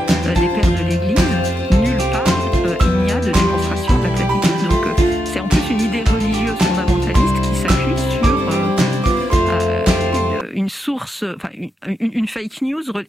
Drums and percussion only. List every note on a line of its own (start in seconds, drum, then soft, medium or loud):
0.09 snare loud
0.09 clap loud
0.09 closed hi-hat medium
0.22 snare soft
0.22 closed hi-hat soft
0.36 kick medium
0.36 closed hi-hat medium
0.63 kick loud
0.63 closed hi-hat medium
0.77 closed hi-hat soft
0.91 closed hi-hat medium
1.17 kick medium
1.17 snare loud
1.17 clap loud
1.17 closed hi-hat medium
1.31 closed hi-hat soft
1.45 closed hi-hat medium
1.72 kick loud
1.72 closed hi-hat medium
1.86 closed hi-hat soft
2.00 closed hi-hat medium
2.13 closed hi-hat soft
2.27 snare loud
2.27 clap loud
2.27 closed hi-hat loud
2.41 closed hi-hat soft
2.53 kick medium
2.53 closed hi-hat medium
2.68 closed hi-hat soft
2.81 kick loud
2.81 closed hi-hat medium
3.08 closed hi-hat medium
3.22 closed hi-hat soft
3.35 kick medium
3.35 snare loud
3.35 clap loud
3.35 closed hi-hat loud
3.62 closed hi-hat medium
3.76 closed hi-hat soft
3.89 kick loud
3.89 closed hi-hat medium
4.17 closed hi-hat medium
4.43 snare loud
4.43 clap loud
4.43 closed hi-hat medium
4.58 snare soft
4.58 closed hi-hat soft
4.71 kick medium
4.71 closed hi-hat medium
4.98 kick loud
4.98 closed hi-hat medium
5.12 closed hi-hat soft
5.26 closed hi-hat medium
5.52 kick medium
5.52 snare loud
5.52 clap loud
5.52 closed hi-hat medium
5.66 closed hi-hat soft
5.79 closed hi-hat medium
6.06 kick loud
6.06 clap medium
6.06 closed hi-hat medium
6.20 closed hi-hat soft
6.34 closed hi-hat medium
6.47 closed hi-hat soft
6.61 snare loud
6.61 clap loud
6.61 closed hi-hat medium
6.75 closed hi-hat soft
6.88 kick medium
6.88 closed hi-hat medium
7.02 closed hi-hat soft
7.15 kick loud
7.15 closed hi-hat loud
7.43 closed hi-hat medium
7.57 closed hi-hat soft
7.69 kick medium
7.69 snare loud
7.69 clap loud
7.69 closed hi-hat loud
7.98 closed hi-hat medium
8.11 closed hi-hat soft
8.24 kick loud
8.24 closed hi-hat loud
8.51 closed hi-hat medium
8.78 snare loud
8.78 clap loud
8.78 closed hi-hat medium
8.93 closed hi-hat soft
9.06 kick medium
9.06 closed hi-hat medium
9.33 kick loud
9.33 closed hi-hat medium
9.46 closed hi-hat soft
9.60 closed hi-hat medium
9.87 kick medium
9.87 snare loud
9.87 clap loud
9.87 closed hi-hat medium
10.01 closed hi-hat soft
10.14 closed hi-hat medium